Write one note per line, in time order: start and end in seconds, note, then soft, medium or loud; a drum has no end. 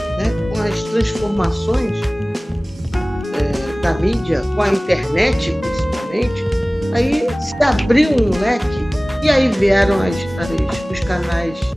0.00 0.20 F#3 medium
0.00 0.20 G#3 medium
0.00 0.20 B3 medium
0.00 0.21 D#4 medium
0.00 0.24 G#4 medium
0.00 0.28 D#5 loud
0.10 0.21 B1 medium
0.10 high conga medium
0.23 0.38 A1 medium
0.23 2.59 E3 medium
0.23 2.59 A3 medium
0.23 2.60 C#4 medium
0.23 2.60 E4 medium
0.23 0.57 B4 loud
0.23 2.60 C#5 medium
0.23 kick loud
0.23 closed hi-hat medium
0.23 high conga soft
0.39 0.51 G#1 medium
0.39 low conga medium
0.53 0.78 A1 loud
0.53 1.76 A4 loud
0.53 closed hi-hat loud
0.53 muted conga soft
0.84 snare soft
0.84 closed hi-hat medium
0.84 muted conga soft
0.84 high conga medium
1.01 1.12 A1 medium
1.01 kick loud
1.14 snare loud
1.14 closed hi-hat loud
1.14 high conga medium
1.44 1.69 E2 medium
1.44 kick medium
1.44 open hi-hat medium
1.44 low conga medium
1.73 2.64 G#4 medium
1.73 kick medium
1.73 closed hi-hat loud
1.73 muted conga soft
1.73 low conga medium
1.89 2.01 A2 medium
2.04 kick loud
2.04 closed hi-hat medium
2.19 2.31 G#2 medium
2.19 high conga medium
2.35 snare loud
2.35 closed hi-hat medium
2.49 2.61 E2 medium
2.49 high conga medium
2.63 2.76 F#1 medium
2.63 open hi-hat medium
2.63 high conga soft
2.79 2.94 E1 medium
2.79 low conga medium
2.92 3.18 F#1 loud
2.92 5.28 F#3 medium
2.92 3.00 G#3 soft
2.92 5.29 C#4 medium
2.92 5.29 E4 medium
2.92 3.25 F#4 medium
2.92 5.29 G#5 medium
2.92 kick loud
2.92 closed hi-hat loud
2.92 muted conga soft
2.99 5.32 A3 medium
3.23 3.52 G#4 medium
3.23 closed hi-hat medium
3.23 high conga medium
3.39 3.51 F#1 medium
3.39 kick loud
3.53 4.15 G#4 medium
3.53 snare loud
3.53 closed hi-hat loud
3.53 muted conga soft
3.53 high conga medium
3.83 4.08 C#2 loud
3.83 kick medium
3.83 closed hi-hat medium
3.83 muted conga soft
3.83 low conga medium
4.13 4.37 B1 medium
4.13 5.05 F#4 loud
4.13 kick medium
4.13 closed hi-hat medium
4.13 muted conga soft
4.13 low conga medium
4.42 4.67 C#2 loud
4.42 closed hi-hat medium
4.42 muted conga soft
4.58 snare soft
4.58 high conga medium
4.72 snare loud
4.72 closed hi-hat medium
4.72 muted conga soft
4.88 5.03 A1 medium
4.88 high conga medium
5.02 5.16 B1 medium
5.02 5.35 A4 loud
5.02 closed hi-hat medium
5.02 high conga soft
5.18 5.30 C#2 medium
5.18 low conga medium
5.32 5.57 D#2 loud
5.32 5.39 F3 medium
5.32 6.79 A#3 medium
5.32 6.80 C#4 medium
5.32 6.80 D#4 medium
5.32 6.80 A#4 medium
5.32 5.62 C#5 loud
5.32 kick loud
5.32 closed hi-hat medium
5.32 muted conga soft
5.39 6.80 G3 medium
5.62 6.25 C5 loud
5.62 snare soft
5.62 closed hi-hat medium
5.62 muted conga soft
5.62 high conga medium
5.79 5.90 D#2 loud
5.79 kick loud
5.92 snare loud
5.92 closed hi-hat loud
5.92 muted conga soft
5.92 high conga medium
6.21 6.47 G2 medium
6.21 7.43 A#4 loud
6.21 kick medium
6.21 closed hi-hat medium
6.21 low conga medium
6.52 6.77 F2 medium
6.52 kick medium
6.52 closed hi-hat medium
6.52 muted conga soft
6.52 low conga medium
6.81 7.07 G2 loud
6.81 7.72 G3 soft
6.81 7.72 A#3 soft
6.81 7.72 C#4 soft
6.81 7.72 D#4 soft
6.81 7.72 A#4 medium
6.81 closed hi-hat medium
6.81 muted conga soft
6.97 high conga medium
7.11 7.31 F5 medium
7.11 snare loud
7.11 closed hi-hat medium
7.11 muted conga soft
7.27 7.40 D#2 medium
7.27 high conga medium
7.32 7.51 G5 medium
7.42 7.55 F1 medium
7.42 closed hi-hat medium
7.42 high conga soft
7.52 7.71 A#5 medium
7.58 7.72 G1 medium
7.58 low conga medium
7.71 7.97 G#1 loud
7.71 9.77 F#3 medium
7.71 9.78 G#3 medium
7.71 9.78 B3 medium
7.71 9.78 D#4 medium
7.71 7.80 G4 medium
7.71 kick loud
7.71 closed hi-hat loud
7.71 muted conga soft
7.80 9.82 G#4 medium
8.02 snare soft
8.02 closed hi-hat medium
8.02 high conga medium
8.18 8.30 G#1 loud
8.18 kick loud
8.32 8.62 G#4 loud
8.32 snare loud
8.32 closed hi-hat loud
8.32 muted conga soft
8.32 high conga medium
8.62 8.94 D#2 loud
8.62 8.96 G#4 medium
8.62 kick medium
8.62 closed hi-hat medium
8.62 low conga medium
8.92 9.17 C#2 loud
8.92 9.55 D#5 loud
8.92 kick medium
8.92 closed hi-hat loud
8.92 low conga medium
9.22 9.47 D#2 loud
9.22 closed hi-hat medium
9.38 high conga medium
9.52 10.12 B4 loud
9.52 snare loud
9.52 closed hi-hat medium
9.52 muted conga soft
9.67 9.80 B1 medium
9.67 high conga medium
9.82 9.95 F#1 medium
9.82 11.73 F#3 medium
9.82 11.73 A3 medium
9.82 11.73 B3 medium
9.82 11.73 E4 medium
9.82 9.90 F#4 medium
9.82 kick loud
9.82 closed hi-hat medium
9.82 high conga soft
9.91 11.73 G#5 medium
9.98 10.09 E1 medium
9.98 low conga medium
10.12 10.37 F#1 loud
10.12 10.45 B4 loud
10.12 closed hi-hat loud
10.12 muted conga soft
10.42 11.04 C#5 loud
10.42 snare soft
10.42 closed hi-hat medium
10.42 muted conga soft
10.42 high conga medium
10.58 10.70 F#1 loud
10.58 kick loud
10.72 snare loud
10.72 closed hi-hat loud
10.72 high conga medium
11.02 11.27 C#2 loud
11.02 11.34 B4 medium
11.02 kick medium
11.02 open hi-hat medium
11.02 low conga medium
11.32 11.73 C#5 medium
11.32 kick medium
11.32 closed hi-hat medium
11.32 low conga medium
11.62 11.73 B1 medium
11.62 kick medium
11.62 closed hi-hat medium
11.62 muted conga soft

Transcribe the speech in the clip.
né, com as transformações é, da mídia, com a internet principalmente, aí se abriu um leque e aí vieram as, as, os canais